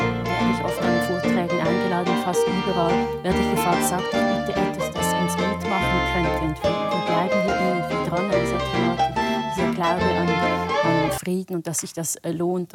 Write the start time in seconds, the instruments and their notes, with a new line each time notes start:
Already playing: upright bass A#1
0.00 steel-string acoustic guitar D3 F3 A#3 D4 A4 A#4
0.24 violin F4, steel-string acoustic guitar A4
0.39 steel-string acoustic guitar D3 F3 A#3 D4 A4
0.65 violin A#4, steel-string acoustic guitar D5
0.76 upright bass F1, steel-string acoustic guitar D3 F3 E5, violin C5
0.81 steel-string acoustic guitar A#3 D4 A4 F5, violin D5
1.22 steel-string acoustic guitar D3 F3 A#3 D4 A4
1.48 violin C5, steel-string acoustic guitar D#5
1.63 upright bass G1, steel-string acoustic guitar D3 G3 A#3 D4 G4 D5, violin A#4
2.04 steel-string acoustic guitar D3 G3 A#3 D4 G4 C5, violin G4
2.32 violin G4, steel-string acoustic guitar A#4
2.46 upright bass D2, steel-string acoustic guitar D3 G3 A#3 D4 G4
2.89 steel-string acoustic guitar D3 G3 A#3 D4 G4
3.27 upright bass D#2, steel-string acoustic guitar D#3 G3 A#3 D4 G4, violin G4
3.32 steel-string acoustic guitar A#4
3.56 violin F4, steel-string acoustic guitar A4
3.71 steel-string acoustic guitar D#3 G3 A#3 D4 G4 C5, violin G4
3.99 violin A#4, steel-string acoustic guitar D5
4.12 upright bass D2, steel-string acoustic guitar D#3 G3 A#3 D4 G4 F5, violin D5
4.54 upright bass D#2, steel-string acoustic guitar D#3 G3 A#3 D4 G4
4.79 violin C5, steel-string acoustic guitar D#5
4.95 upright bass F2, steel-string acoustic guitar F3 C4 D#4 A4 D5, violin A4
5.36 steel-string acoustic guitar F3 C4 D#4 A4 C5, violin A4
5.63 violin F4, steel-string acoustic guitar A4
5.79 upright bass C2, steel-string acoustic guitar F3 C4 D#4 A4
6.24 steel-string acoustic guitar F3 C4 D#4 A4
6.61 upright bass G#2, steel-string acoustic guitar D#3 D5, violin G#4
6.65 steel-string acoustic guitar G#3 C4 D#4 G#4
6.87 violin G#4
6.91 steel-string acoustic guitar C5
7.06 steel-string acoustic guitar D#3 G#3 C4 D#4 G#4
7.29 violin C5, steel-string acoustic guitar D#5
7.45 upright bass D#2, steel-string acoustic guitar D#3 G#3 C4 G#4 F5, violin C5
7.49 steel-string acoustic guitar D#4
7.89 steel-string acoustic guitar D#3 G#3 C4 D#4 G#4
8.13 violin C5, steel-string acoustic guitar D#5
8.30 upright bass C2, steel-string acoustic guitar C3 G3 A#3 D5, violin A#4
8.34 steel-string acoustic guitar E4 G4
8.56 violin G4, steel-string acoustic guitar C5
8.73 upright bass C2, steel-string acoustic guitar C3 G3 A#3 E4 G4
8.97 violin E5, steel-string acoustic guitar G5
9.13 upright bass D2, steel-string acoustic guitar C3 G3 A#3 E4 G4 A5, violin E5
9.56 upright bass E2, steel-string acoustic guitar C3 G3 A#3 E4 G4
9.83 violin E5, steel-string acoustic guitar G5
9.98 upright bass F2, steel-string acoustic guitar F3 C4 D#4 A4 C5, violin A4
10.26 violin F4, steel-string acoustic guitar A4
10.43 steel-string acoustic guitar F3 C4 D#4 A4
10.67 violin A4, steel-string acoustic guitar D5
10.83 upright bass C2, steel-string acoustic guitar F3 C4 D#4 A4
11.07 violin G4
11.13 steel-string acoustic guitar C5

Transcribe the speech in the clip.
werde ich oft an Vorträgen eingeladen, fast überall werde ich gefragt, sag doch bitte etwas, das uns Mut machen könnte. Und wie, wie bleiben wir irgendwie dran an dieser Thematik, dieser Glaube an, an Frieden und dass sich das äh, lohnt.